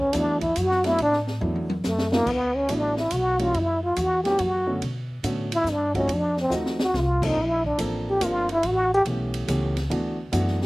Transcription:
Already playing: D2
0.00 C#4
0.13 E2 F#3 A3 B3 D4 E4, hi-hat pedal, ride
0.41 E4, kick, ride
0.56 F#2 F#4, hi-hat pedal, ride
0.71 snare
0.84 F#3 A3 B3 D4 E4, snare, ride
0.98 A2, ride
1.03 D4
1.13 snare
1.27 snare
1.41 E2 F#3 A3 B3 D4 E4, high tom
1.56 high tom
1.70 high tom
1.84 F#2 A3, snare, hi-hat pedal
1.98 snare
2.12 F#3 A3 A#3 B3 D4 E4, snare
2.26 D2 B3, kick, crash
2.56 C#4
2.68 A1 F#3 A3 B3 D4 E4, hi-hat pedal, ride
2.97 E4, snare
3.11 B1 F#4, hi-hat pedal, ride
3.39 E3 G3 A#3 C#4 F4 F#4, ride
3.54 F#2 E4, ride
3.84 F4
3.96 E2 F#4, hi-hat pedal, ride
4.24 E3 G3 A#3 C#4 F#4 G4, snare, ride
4.39 F#2 F#4, ride
4.66 D3 A3 B3 C#4 F#4
4.82 B2, ride
5.23 A2 D3 A3 B3 C#4 F#4, hi-hat pedal, ride
5.52 E4, ride
5.64 G2, snare, hi-hat pedal
5.72 D4
5.95 F3 A3 C4 C#4 D#4 F#4, kick, ride
6.08 F2, ride
6.14 D4
6.37 snare
6.41 C4
6.50 D#2 F3 A3 C4 D#4 F#4, snare, hi-hat pedal
6.66 snare
6.79 F#4, snare
6.94 C2 F4, snare
7.22 F3 A#3 C4 D4 A4, kick, crash
7.26 D#4
7.35 A#1
7.42 E4
7.64 D4, kick
7.78 A1 F3 A#3 C4 D4 A4, hi-hat pedal, ride
8.10 G4
8.20 G1 F3 A#3 C4 D4 F4 A#4, hi-hat pedal, ride
8.49 E4, ride
8.63 A1, ride
8.68 F#4
8.94 G4
9.05 B1 E3 A3 B3 C#4 G4, ride
9.34 ride
9.48 C#2 E3 A3 B3 C#4 G4, hi-hat pedal, ride
9.77 snare, ride
9.90 D2 E3 A3 B3 D4 F#4, ride
10.32 F#2 E3 A3 B3 D4 F#4, hi-hat pedal, ride
10.48 snare
10.61 snare

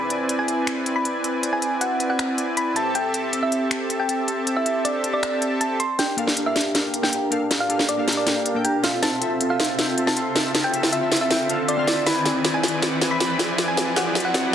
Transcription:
Already playing: C4 E4 G#4 B4 D5 G#5 B5
0.10 closed hi-hat
0.29 closed hi-hat
0.39 G#5
0.48 closed hi-hat
0.67 finger snap, closed hi-hat
0.86 closed hi-hat
0.96 B5
1.05 closed hi-hat
1.24 closed hi-hat
1.43 closed hi-hat
1.53 G#5
1.62 closed hi-hat
1.81 F#5, closed hi-hat
2.00 closed hi-hat
2.10 F#5
2.19 finger snap, closed hi-hat
2.38 closed hi-hat
2.57 B5, closed hi-hat
2.74 C4 G4 A4 E5 A5, closed hi-hat
2.95 G5, closed hi-hat
3.14 closed hi-hat
3.33 closed hi-hat
3.43 E5
3.52 closed hi-hat
3.71 finger snap, closed hi-hat
3.90 closed hi-hat
4.00 G5
4.09 closed hi-hat
4.28 closed hi-hat
4.47 closed hi-hat
4.57 E5
4.66 closed hi-hat
4.85 D5, closed hi-hat
5.04 closed hi-hat
5.13 D5
5.23 finger snap, closed hi-hat
5.42 closed hi-hat
5.61 A5, closed hi-hat
5.80 C6, closed hi-hat
5.99 D4 G4 A#4 F5 G5 A5, snare, closed hi-hat, riser
6.17 A#3 D4 G4 A4 A#4 F5 A5, closed hi-hat
6.27 snare
6.37 D4 G4 A#4 F5 A5, closed hi-hat
6.45 A#3 G4 A4 E5 F5
6.56 D4 G4 A#4 A#5, snare, closed hi-hat
6.61 closed hi-hat
6.65 D4 G4 A#4 F5 A5
6.74 A#3 D4 G4 A4 A#4 F5 G5, snare, closed hi-hat
6.94 D4 G4 A#4 F5 A5, closed hi-hat
7.02 A#3 G4 A4 G5, snare
7.13 D4 G4 A#4 F5 A#5, closed hi-hat
7.31 A#3 D4 G4 A4 A#4 F5 A5, closed hi-hat
7.51 D4 G4 A#4 F5 A5, snare, closed hi-hat
7.60 F5
7.69 A#3 D4 G4 A4 A#4 F5 A5, closed hi-hat
7.79 snare
7.89 D4 G4 A#4 D5 F5 A5, closed hi-hat
7.97 A#3 G4 A4 F5
8.08 D4 G4 A#4 F5 A#5, snare, closed hi-hat
8.12 closed hi-hat
8.17 D4 G4 A#4 D5 F5 A5
8.26 A#3 D4 G4 A4 A#4 F5 G5, snare, closed hi-hat
8.46 D4 G4 A#4 F5 A5, closed hi-hat
8.54 A#3 G4 A4 G5
8.65 D4 G4 A#4 F5 G5 A#5, closed hi-hat
8.83 C4 F4 A4 E5 F5 A5, snare, closed hi-hat
9.03 C4 F4 A4 E5 A5, snare, closed hi-hat
9.20 C4 F4 A4 E5 A5, closed hi-hat
9.41 C4 F4 A4 E5 A5, closed hi-hat
9.49 C4 F4 A4 E5 F5
9.60 C4 F4 A4 E5 C6, snare, closed hi-hat
9.64 closed hi-hat
9.69 C4 F4 A4 E5 A5
9.78 C4 F4 A4 E5 G5, snare, closed hi-hat
9.98 C4 F4 A4 E5 A5, closed hi-hat
10.06 C4 F4 A4 F5 A5, snare
10.17 C4 F4 A4 E5 C6, closed hi-hat
10.34 C4 F4 A4 E5 A5, snare, closed hi-hat
10.54 C4 F4 A4 E5 A5, snare, closed hi-hat
10.64 G5
10.72 C4 F4 A4 E5 A5, closed hi-hat
10.83 snare
10.92 C4 F4 A4 E5 A5, closed hi-hat
11.01 C4 F4 A4 E5
11.11 C4 F4 A4 E5 C6, snare, closed hi-hat
11.16 closed hi-hat
11.21 C4 F4 A4 E5 A5
11.29 C4 F4 A4 E5 G5, snare, closed hi-hat
11.48 C4 F4 A4 E5 F5 A5, closed hi-hat
11.68 C4 F4 A4 D5 E5 C6, closed hi-hat
11.77 C4 F4 A4 F5
11.86 C4 F4 A4 D5 E5 A5, snare, closed hi-hat
12.06 C4 E4 B4 D5 G#5 B5, snare, closed hi-hat
12.24 C4 E4 G#4 B4 D5 G#5, snare, closed hi-hat
12.44 C4 E4 B4 D5 G#5, snare, closed hi-hat
12.53 C4 E4 G#4 D5 G#5
12.63 C4 E4 B4 D5 B5, snare, closed hi-hat
12.68 closed hi-hat
12.73 C4 E4 B4 D5 G#5
12.81 C4 E4 G#4 B4 D5 F#5, snare, closed hi-hat
13.01 C4 E4 B4 D5 G#5, snare, closed hi-hat
13.10 C4 E4 G#4 E5 B5
13.20 C4 E4 B4 D5 B5, snare, closed hi-hat
13.38 C4 E4 G#4 B4 D5 G#5, snare, closed hi-hat
13.58 C4 E4 B4 D5 G#5, snare, closed hi-hat
13.68 G#5
13.76 C4 E4 G#4 B4 D5 G#5, snare, closed hi-hat
13.96 C4 E4 B4 D5 F#5 G#5, snare, closed hi-hat
14.05 C4 E4 G#4 D5
14.15 C4 E4 B4 D5 B5, snare, closed hi-hat
14.20 closed hi-hat
14.25 C4 E4 B4 D5 F#5 G#5
14.33 C4 E4 G#4 B4 D5 F#5, snare, closed hi-hat

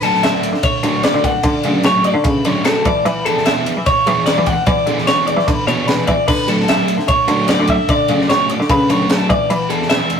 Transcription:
Already playing: D3
0.03 F#3 A3 D4 F#4 A4, ride
0.14 snare
0.23 F#3 A3 D4 F#4 E5, snare, ride
0.43 ride
0.53 D3, snare
0.63 C#5, kick, ride
0.83 D3 F#3 A3 D4 F#4, ride
1.03 F#3 A3 D4 F#4 D5, snare, ride
1.15 D3
1.24 F#5, kick, ride
1.43 D3 D5, kick, ride
1.63 C#3 F#3 A3 D4 F#4, ride
1.83 F#3 A3 D4 C#5, snare, ride
1.87 F#4
2.04 D5, ride
2.14 D3
2.24 C#3 B4, kick, ride
2.45 D3 F#3 A3 D4 F#4 C#5, ride
2.65 F#3 A3 D4 F#4 A4, snare, ride
2.85 E3 D5, kick, ride
3.05 E3 B4, ride
3.25 E3 B3 D4 G#4 A4, ride
3.37 snare
3.46 E3 B3 D4 G#4 E5, snare, ride
3.66 ride
3.77 E3
3.86 C#5, kick, ride
4.06 E3 B3 D4 G#4, ride
4.26 E3 B3 D4 G#4 D5, snare, ride
4.38 E3
4.46 F#5, kick, ride
4.66 E3 D5, kick, ride
4.87 D3 E3 B3 D4 G#4, ride
4.98 snare
5.07 E3 B3 D4 G#4 C#5, snare, ride
5.27 D5, ride
5.37 E3, snare
5.47 D3 B4, kick, ride
5.67 B2 E3 B3 D4 G#4 C#5, ride
5.87 E3 B3 D4 G#4 B4, snare, ride
6.07 E3 D5, kick, ride
6.28 D3 B4, kick, crash
6.48 F#3 A3 D4 F#4 A4, ride
6.60 snare
6.68 F#3 A3 D4 F#4 E5, snare, ride
6.88 ride
6.98 D3, snare
7.08 C#5, kick, ride
7.28 D3 F#3 A3 D4 F#4, ride
7.48 F#3 A3 D4 F#4 D5, snare, ride
7.60 D3
7.67 E5, kick, ride
7.89 D3 D5, kick, ride
8.08 C#3 F#3 A3 D4 F#4, ride
8.21 snare
8.30 F#3 A3 D4 F#4 C#5, snare, ride
8.49 D5, ride
8.60 D3, snare
8.70 C#3 B4, kick, ride
8.89 D3 F#3 A3 D4 F#4 C#5, ride
9.09 F#3 A3 D4 F#4 A4, snare, ride
9.30 E3 D5, kick, ride
9.50 E3 B4, ride
9.70 E3 B3 D4 G#4 A4, ride
9.82 snare
9.90 E3 B3 D4 G#4 E5, snare, ride
10.10 ride

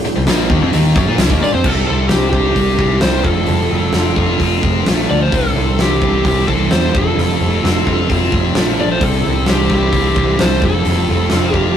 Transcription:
Already playing: C4 G4
0.05 muted distorted electric guitar stroke, muted picked electric bass stroke, tambourine
0.16 C2 C3 G3
0.27 A#1 A#2 F3 A#3, snare, open hi-hat, tambourine
0.50 D#2 D#3 A#3, kick
0.62 F2 F3 C4
0.73 D#2 D#3 A#3 D#4, open hi-hat, tambourine
0.96 F#2 F#3 C#4, kick, tambourine
1.07 A#2 A#3 F4
1.18 C2 C3 G3, snare, open hi-hat, tambourine
1.29 D#2 D#3 A#3, kick
1.41 A#2 A#3 F4 D5, tambourine
1.52 F2 F3 C4 C5
1.63 C2 C3 G3 C4 E4 G4 A4, kick, crash
1.85 G3 C4 E4 G4 A4
1.89 C2
2.09 C2 C3 G3 C4 E4 G4, snare, open hi-hat
2.31 C2 C4 E4 G4, kick
2.54 C2 G3 C4, kick, open hi-hat
2.78 C2 C3 E3, kick
3.01 C2 G3 C4 E4 G4 C5, snare, open hi-hat
3.23 F1 F2 F3 C4 F4 A4, kick
3.46 F1 F2 F3 C4 F4 A4, open hi-hat
3.70 F1 A3 C4 F4 A4
3.92 F1 F3 C4 F4 A4, snare, open hi-hat
4.14 F1 C4 F4 A4, kick
4.39 F1 A3 C4, kick, open hi-hat
4.63 F1 F3, kick
4.84 A#1 F3 A3 C4 F4 A4, snare, open hi-hat
5.07 D2 F3 C4 F4 A4 D5
5.23 C5
5.29 C2 C3 G3 C4 E4 G4 A4, kick, open hi-hat
5.54 C2 G3 C4 E4 G4
5.78 C2 E3 G3 C4 E4 G4, snare, open hi-hat
6.00 C2 C4 E4 G4, kick
6.24 C2 G3 C4 G4, kick, open hi-hat
6.48 C2 E3 A4, kick
6.70 E2 G3 C4 E4 G4 C5, snare, open hi-hat
6.93 F1 F2 F3 C4 F4 A4, kick
6.98 A4
7.16 F1 F2 F3 C4 F4 A4, open hi-hat
7.39 F1 A3 C4 F4 A4
7.63 F1 F3 C4 F4 A4, snare, open hi-hat
7.85 F1 C4 F4 A4, kick
8.07 F1 A3 C4, kick, open hi-hat
8.32 F1 F3, kick
8.55 A#1 F3 A3 C4 F4 A4, snare, open hi-hat
8.76 F3 C4 F4 A4
8.81 A#1 D5
8.92 C5
9.00 C2 C3 G3 C4 E4 G4 A4, kick, open hi-hat
9.23 C2 G3 C4 E4 G4
9.46 C2 E3 G3 C4 E4 G4, snare, open hi-hat
9.50 G4
9.69 C2 C4 E4 G4, kick, snare
9.74 G4
9.92 C2 G3 C4, kick, open hi-hat
10.16 C2 E3, kick
10.37 C2 G3 C4 E4 C5, snare, open hi-hat
10.42 G4
10.61 F1 F2 F3 C4 F4 A4, kick
10.65 C4 F4 A4
10.84 F1 F2 F3 C4 F4 A4, open hi-hat
11.08 F1 A3 C4 F4 A4
11.30 F1 F3 C4 F4 A4, snare, open hi-hat
11.53 F1 C4 F4 G4 A4, kick

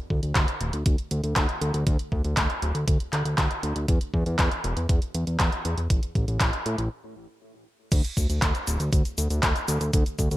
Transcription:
0.10 D2, kick
0.23 D2, closed hi-hat
0.35 D2, kick, clap, closed hi-hat
0.48 closed hi-hat
0.61 D1, closed hi-hat
0.73 D2, closed hi-hat
0.86 D2, kick, closed hi-hat
0.98 closed hi-hat
1.11 D2, closed hi-hat
1.24 D2, closed hi-hat
1.36 D2, kick, clap, closed hi-hat
1.49 closed hi-hat
1.61 D2, closed hi-hat
1.74 D2, closed hi-hat
1.87 D2, kick, closed hi-hat
1.99 closed hi-hat
2.12 D2, kick
2.24 D2, closed hi-hat
2.37 D2, kick, clap, closed hi-hat
2.50 closed hi-hat
2.62 D1, closed hi-hat
2.75 D2, closed hi-hat
2.88 D2, kick, closed hi-hat
3.00 closed hi-hat
3.13 D2, clap, closed hi-hat
3.25 D2, closed hi-hat
3.38 D2, kick, clap, closed hi-hat
3.51 closed hi-hat
3.63 D2, closed hi-hat
3.76 D2, closed hi-hat
3.88 E2, kick, closed hi-hat
4.01 closed hi-hat
4.14 E2, kick
4.26 E2, closed hi-hat
4.39 E2, kick, clap, closed hi-hat
4.52 closed hi-hat
4.64 E1, closed hi-hat
4.77 E2, closed hi-hat
4.89 E2, kick, closed hi-hat
5.02 closed hi-hat
5.14 E2, closed hi-hat
5.27 E2, closed hi-hat
5.40 E2, kick, clap, closed hi-hat
5.52 closed hi-hat
5.65 E2, closed hi-hat
5.78 E2, closed hi-hat
5.90 A1, kick, closed hi-hat
6.03 closed hi-hat
6.15 A1, kick, closed hi-hat
6.28 A1, closed hi-hat
6.41 A1, kick, clap, closed hi-hat
6.53 closed hi-hat
6.66 A2, closed hi-hat
6.78 A1, closed hi-hat
7.92 D2, kick, closed hi-hat, crash, cabasa
8.04 closed hi-hat, cabasa
8.17 D2, kick, closed hi-hat, cabasa
8.30 D2, closed hi-hat, cabasa
8.42 D2, kick, clap, closed hi-hat, cabasa
8.55 closed hi-hat, cabasa
8.67 D1, closed hi-hat, cabasa
8.80 D2, closed hi-hat, cabasa
8.93 D2, kick, closed hi-hat, cabasa
9.05 closed hi-hat, cabasa
9.18 D2, closed hi-hat, cabasa
9.30 D2, closed hi-hat, cabasa
9.43 D2, kick, clap, closed hi-hat, cabasa
9.56 closed hi-hat, cabasa
9.68 D2, closed hi-hat, cabasa
9.81 D2, closed hi-hat, cabasa
9.93 D2, kick, closed hi-hat, cabasa
10.06 closed hi-hat, cabasa
10.19 D2, kick, closed hi-hat, cabasa
10.31 D2, closed hi-hat, cabasa

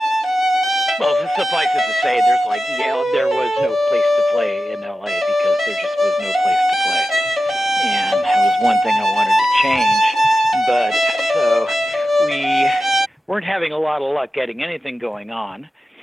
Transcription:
Already playing: A5
0.25 F#5
0.63 G5
0.88 E5
1.01 D5
1.26 F#5
1.35 A5
1.39 G5
1.64 F#5
1.78 E5
2.02 F#5
2.15 F#5
2.50 F#5
2.54 E5
2.79 A4
2.93 B4
3.18 C#5
3.31 A4
3.56 C#5
3.69 D5
5.07 E5
5.21 D5
5.59 E5
5.83 D5
5.97 D5
6.21 E5
6.35 F#5
6.73 G5
7.11 E5
7.36 D5
7.49 G5
8.12 D5
8.24 F#5
8.63 F#5
8.87 A5
9.01 A5
9.15 A5
9.27 A5
9.39 B5
9.77 A5
10.15 A5
10.53 F#5
10.91 E5
11.16 E5
11.30 D5
11.68 E5
11.93 D5
12.06 D5
12.31 E5
12.40 E5 F#5
12.82 G5

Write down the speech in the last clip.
well, suffice it to say, there's like yeah, there was no place to play in LA because there just was no place to play, and it was one thing I wanted to change. But so we weren't having a lot of luck getting anything going on,